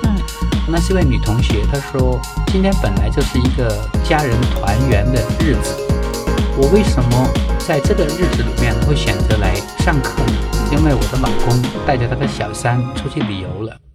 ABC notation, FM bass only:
X:1
M:4/4
L:1/16
Q:"Swing 16ths" 1/4=123
K:Db
V:1 name="FM bass" clef=bass
B,,, z2 B,,, z2 B,,,2 z A,,, z B,,, z B,,, z2 | A,,, z2 A,,, z2 A,,,2 z G,,, z E,,2 A,,,2 z | D,, z2 D,, z2 D,,2 z A,,, z D,, z D,, z2 | B,,, z2 B,,, z2 B,,,2 z A,,, z B,,, z B,,, z2 |
B,,, z2 B,,, z2 B,,,2 z A,,, z B,,, z B,,, z2 | A,,, z2 A,,, z2 A,,,2 z G,,, z G,,, z4 | z16 |]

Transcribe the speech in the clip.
嗯，那是一位女同学，她说。今天本来就是一个家人团圆的日子，我为什么在这个日子里面会选择来上课呢？因为我的老公带着他的小三出去旅游了。